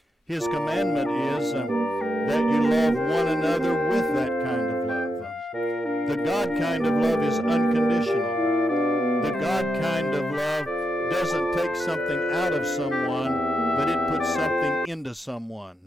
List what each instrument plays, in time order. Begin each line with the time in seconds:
0.40 bassoon A#2, french horn F4, clarinet F4, oboe D5, flute A#5
0.72 french horn D4, clarinet A#4, oboe F5, flute F5
1.05 clarinet F4, oboe D5, flute A#5
1.22 french horn C4
1.37 french horn D4, clarinet A#4, flute F5, oboe F5
1.53 french horn C4
1.68 bassoon G2, french horn A#3, clarinet G4, oboe D5, flute A#5
2.00 french horn A3, clarinet A#4, oboe A#4, flute G5
2.32 french horn A#3, clarinet G4, oboe D5, flute A#5
2.64 clarinet A#4, oboe A#4, flute G5
2.94 bassoon D#2, french horn G4, clarinet A#4, oboe C5, flute G5
3.27 french horn D#4
3.43 french horn D4
3.58 french horn C4, clarinet A#4, oboe C5, flute G5
3.91 french horn A#3
4.08 french horn D4
4.23 bassoon F2, french horn C4, clarinet A4, oboe C5, flute F5
4.89 oboe G5
5.21 oboe F5
5.54 bassoon A#2, french horn F4, oboe A#4, clarinet A#4, flute F5
5.84 french horn D4, oboe A#4, clarinet A#4, flute F5
6.16 bassoon A#2, oboe A#4, clarinet A#4, flute F5
6.33 french horn C4
6.48 french horn D4, oboe A#4, clarinet A#4, flute F5
6.66 french horn C4
6.80 bassoon G2, french horn A#3, clarinet A#4, oboe D5, flute G5
7.11 french horn A3, clarinet A#4, oboe D5, flute G5
7.42 bassoon G2, french horn A#3, clarinet A#4, oboe D5, flute G5
7.74 clarinet A#4, oboe D5, flute G5
8.05 bassoon A#2, french horn G4, clarinet A#4, oboe D5, flute F5
8.37 french horn E4, clarinet A4
8.69 bassoon B2, french horn D4, clarinet G4, oboe D5, flute F5
9.02 french horn B3
9.19 french horn A3
9.33 bassoon C3, french horn G3, clarinet G4, oboe C5, flute E5
10.32 oboe G4
10.66 bassoon F2, french horn F4, clarinet A4, oboe D5, flute F5
10.99 clarinet G4
11.30 clarinet F4, flute A5
11.63 oboe C5
11.80 oboe B4
11.95 clarinet A4, flute D5
12.58 french horn D4, flute F5
12.91 oboe G4, flute G5
13.23 bassoon E2, french horn C4, clarinet G4, oboe E5, flute G5
13.57 french horn A#3
13.87 french horn C4
14.20 oboe D5
14.35 oboe C5
14.50 bassoon F2, french horn C4, clarinet F4
14.81 clarinet G4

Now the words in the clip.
His commandment is um, that you love one another with that kind of love. Um, the God kind of love is unconditional. The God kind of love doesn't take something out of someone, but it puts something into someone.